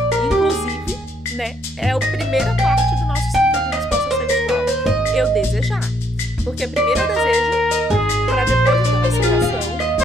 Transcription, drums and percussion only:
0.12 claves medium
0.12 maracas medium
0.31 maracas soft
0.50 maracas medium
0.68 claves medium
0.68 maracas soft
0.88 maracas medium
1.07 maracas soft
1.26 claves medium
1.26 maracas medium
1.45 maracas soft
1.64 maracas medium
1.83 maracas soft
2.01 claves medium
2.01 maracas medium
2.21 maracas soft
2.39 maracas medium
2.58 claves medium
2.58 maracas soft
2.77 maracas medium
2.97 maracas soft
3.15 claves medium
3.15 maracas medium
3.35 maracas soft
3.54 maracas medium
3.72 claves medium
3.72 maracas soft
3.92 maracas medium
4.11 maracas soft
4.29 claves medium
4.29 maracas medium
4.48 maracas soft
4.68 maracas medium
4.87 maracas soft
5.05 claves medium
5.05 maracas medium
5.25 maracas soft
5.43 maracas medium
5.63 claves medium
5.63 maracas soft
5.82 maracas medium
6.01 maracas soft
6.19 claves medium
6.19 maracas medium
6.38 maracas soft
6.58 maracas medium
6.76 claves medium
6.76 maracas soft
6.96 maracas medium
7.14 maracas soft
7.33 claves medium
7.33 maracas medium
7.52 maracas soft
7.71 maracas medium
7.90 maracas soft
8.09 claves medium
8.09 maracas medium
8.29 maracas soft
8.47 maracas medium
8.66 claves medium
8.66 maracas soft
8.85 maracas medium
9.04 maracas soft
9.23 claves medium
9.23 maracas medium
9.42 maracas soft
9.61 maracas medium
9.79 claves medium
9.79 maracas soft
9.99 maracas medium

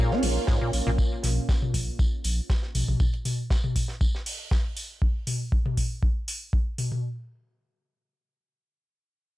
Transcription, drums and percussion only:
0.11 snare soft
0.23 open hi-hat medium
0.23 open hi-hat loud
0.47 kick loud
0.47 snare loud
0.47 tambourine medium
0.73 open hi-hat medium
0.73 tambourine medium
0.98 kick loud
0.98 tambourine medium
1.23 snare soft
1.23 open hi-hat loud
1.23 mid tom medium
1.23 tambourine medium
1.49 kick loud
1.49 snare loud
1.49 tambourine medium
1.62 mid tom medium
1.74 kick medium
1.74 open hi-hat loud
1.74 tambourine medium
1.99 kick loud
1.99 tambourine medium
2.24 open hi-hat loud
2.24 tambourine medium
2.50 kick loud
2.50 snare loud
2.50 tambourine medium
2.63 snare soft
2.75 open hi-hat medium
2.75 mid tom medium
2.75 tambourine medium
2.88 mid tom medium
3.00 kick loud
3.00 tambourine medium
3.14 closed hi-hat soft
3.25 open hi-hat loud
3.25 mid tom medium
3.25 tambourine medium
3.50 kick loud
3.50 snare loud
3.50 tambourine medium
3.64 mid tom medium
3.76 kick medium
3.76 open hi-hat medium
3.76 tambourine medium
3.88 snare soft
4.01 kick loud
4.01 tambourine medium
4.15 snare soft
4.26 open hi-hat loud
4.26 open hi-hat medium
4.51 kick loud
4.51 snare loud
4.51 tambourine medium
4.77 open hi-hat medium
4.77 tambourine medium
5.02 kick loud
5.27 open hi-hat loud
5.27 mid tom medium
5.52 kick loud
5.66 mid tom medium
5.77 kick medium
5.77 open hi-hat medium
6.03 kick loud
6.28 open hi-hat loud
6.53 kick loud
6.78 open hi-hat medium
6.78 mid tom medium
6.92 mid tom medium

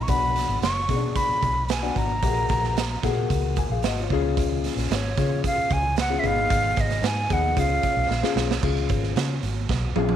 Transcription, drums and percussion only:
0.08 kick loud
0.08 closed hi-hat medium
0.36 snare soft
0.36 closed hi-hat medium
0.62 snare medium
0.62 closed hi-hat medium
0.89 kick medium
0.89 closed hi-hat medium
1.16 kick medium
1.16 closed hi-hat loud
1.42 kick medium
1.42 closed hi-hat medium
1.68 snare loud
1.68 closed hi-hat medium
1.83 closed hi-hat soft
1.96 kick medium
1.96 closed hi-hat medium
2.23 kick loud
2.23 closed hi-hat medium
2.49 kick medium
2.49 snare soft
2.49 closed hi-hat medium
2.64 snare soft
2.77 snare loud
2.77 closed hi-hat medium
3.03 kick medium
3.03 snare soft
3.03 closed hi-hat medium
3.30 kick medium
3.30 closed hi-hat medium
3.56 kick medium
3.56 closed hi-hat medium
3.83 snare medium
3.83 closed hi-hat medium
3.97 closed hi-hat soft
4.10 kick medium
4.10 open hi-hat soft
4.37 kick loud
4.37 closed hi-hat medium
4.64 snare soft
4.64 closed hi-hat medium
4.77 snare soft
4.77 closed hi-hat medium
4.91 snare medium
4.91 closed hi-hat medium
5.17 kick loud
5.17 snare soft
5.17 closed hi-hat medium
5.44 kick loud
5.44 closed hi-hat loud
5.70 kick medium
5.70 closed hi-hat medium
5.96 snare medium
5.96 closed hi-hat medium
6.24 kick medium
6.24 closed hi-hat medium
6.50 kick loud
6.50 closed hi-hat loud
6.76 kick medium
6.76 snare soft
6.76 closed hi-hat medium
6.90 snare soft
6.90 closed hi-hat medium
7.03 snare medium
7.03 closed hi-hat medium
7.30 kick loud
7.30 closed hi-hat medium
7.57 kick medium
7.57 closed hi-hat loud
7.83 kick medium
7.83 closed hi-hat medium
8.11 snare soft
8.24 snare medium
8.37 snare medium
8.51 snare medium
8.63 kick loud
8.63 crash medium
8.76 closed hi-hat soft
8.89 kick loud
8.89 closed hi-hat medium
9.03 snare soft
9.16 snare medium
9.16 closed hi-hat medium
9.43 closed hi-hat medium
9.69 kick loud
9.69 snare medium
9.96 high tom medium
10.09 high tom medium

